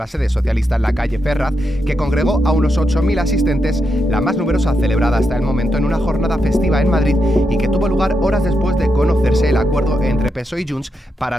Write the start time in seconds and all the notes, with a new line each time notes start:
0.17 B1 A3 B3 D4 A4 A5, shaker
0.45 high bongo
0.88 high bongo
0.98 F#1, shaker
1.53 shaker
2.07 B1, shaker
2.22 F#1, high bongo
2.34 B1
2.61 high bongo, shaker
3.15 F#1, shaker
3.69 shaker
3.96 shaker
4.23 shaker
4.50 A1 G3 C#4, shaker
4.66 shaker
4.77 high bongo, shaker
4.93 shaker
5.04 shaker
5.20 high bongo, shaker
5.31 E1, shaker
5.47 shaker
5.58 shaker
5.85 shaker
6.01 shaker
6.13 shaker
6.39 A1, shaker
6.54 E1, high bongo, shaker
6.66 A1, shaker
6.82 shaker
6.93 high bongo, shaker
7.09 shaker
7.20 shaker
7.36 high bongo, shaker
7.47 E1, shaker
7.63 shaker
7.74 shaker
7.90 shaker
8.02 shaker
8.17 shaker
8.28 G1, shaker
8.44 shaker
8.56 shaker
8.71 shaker
8.82 B1 D3 A3 B3, shaker
8.98 D4, shaker
9.09 A3, high bongo, shaker
9.25 D4, shaker
9.36 B3, shaker
9.52 high bongo, shaker
9.63 F#1, shaker
9.79 F#4, shaker
9.90 D4, shaker
10.06 C#4
10.18 shaker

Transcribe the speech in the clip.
la sede socialista en la calle Ferraz, que congregó a unos 8.000 asistentes, la más numerosa celebrada hasta el momento en una jornada festiva en Madrid y que tuvo lugar horas después de conocerse el acuerdo entre PSOE y Junts para